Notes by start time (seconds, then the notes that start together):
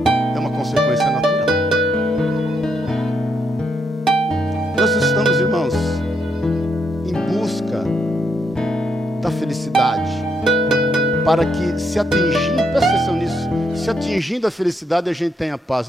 0.05 B2 A3 D#4 G5
0.76 D#3 D5
1.00 G5
1.23 D5
1.48 F#2 D#4 B4
1.71 B4
1.94 A3
2.18 D#3
2.63 D#4
2.87 B2 A3 D#4
3.59 D#3
4.07 G5
4.30 F#2 D#4
4.74 A3 B4
5.00 C#3 B4
5.26 B4
5.45 D#3
5.72 E2 G#3 D4 G#4
6.43 E3
7.14 A2 G3 C#4 G4
7.85 E3
8.55 B2 A3 D#4
9.26 D#3
9.75 G5
9.97 F#2 D#4
10.42 A3
10.46 B4
10.67 C#3
10.71 B4
10.94 B4
11.13 D#3
11.39 E2 G#3 D4 G#4
12.11 E3 B4
12.35 D5
12.58 E5
12.80 B2 G#4 G5
13.27 G#3
13.51 E3
13.76 F5
13.97 D4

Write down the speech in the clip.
é uma consequência natural. Nós estamos, irmãos, em busca da felicidade, para que, se atingindo, presta atenção nisso, se atingindo a felicidade a gente tenha paz.